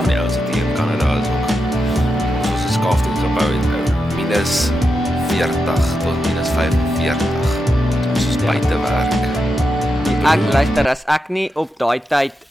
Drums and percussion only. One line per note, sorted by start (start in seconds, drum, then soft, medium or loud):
0.05 kick loud
0.05 closed hi-hat medium
0.29 closed hi-hat medium
0.53 snare loud
0.53 closed hi-hat medium
0.77 closed hi-hat medium
1.00 kick loud
1.00 closed hi-hat medium
1.25 closed hi-hat medium
1.48 snare loud
1.48 closed hi-hat medium
1.72 closed hi-hat medium
1.96 kick loud
1.96 closed hi-hat medium
2.20 closed hi-hat medium
2.44 snare medium
2.44 closed hi-hat medium
2.68 closed hi-hat medium
2.91 kick loud
2.91 closed hi-hat medium
3.16 closed hi-hat medium
3.39 snare loud
3.39 closed hi-hat medium
3.63 kick medium
3.63 closed hi-hat medium
3.87 kick medium
3.87 closed hi-hat medium
4.10 closed hi-hat medium
4.34 snare loud
4.34 closed hi-hat medium
4.58 closed hi-hat medium
4.82 kick loud
4.82 closed hi-hat medium
5.05 closed hi-hat medium
5.29 snare loud
5.29 closed hi-hat medium
5.53 closed hi-hat medium
5.76 kick loud
5.76 closed hi-hat medium
6.01 closed hi-hat medium
6.24 snare loud
6.24 closed hi-hat medium
6.48 closed hi-hat medium
6.61 snare soft
6.72 kick loud
6.72 closed hi-hat medium
6.96 closed hi-hat medium
7.20 snare loud
7.20 closed hi-hat medium
7.43 kick medium
7.43 closed hi-hat medium
7.67 kick loud
7.67 closed hi-hat medium
7.92 closed hi-hat medium
8.15 snare loud
8.15 closed hi-hat medium
8.39 closed hi-hat medium
8.52 snare soft
8.63 kick loud
8.63 closed hi-hat medium
8.87 closed hi-hat medium
9.11 snare loud
9.11 closed hi-hat loud
9.35 closed hi-hat medium
9.58 kick loud
9.58 closed hi-hat medium
9.81 closed hi-hat medium
10.05 snare medium
10.05 closed hi-hat medium
10.29 closed hi-hat medium
10.41 snare soft
10.52 kick loud
10.52 closed hi-hat medium
10.76 closed hi-hat medium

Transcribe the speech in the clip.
van die ouens wat hier in Kanada is ook. Dit moes ons 'n skafting gebou het ou. Minus 40 tot minus 45. Toe moes ons Ja, buite exact. werk. Die, ek Broer. luister as ek nie op daai tyd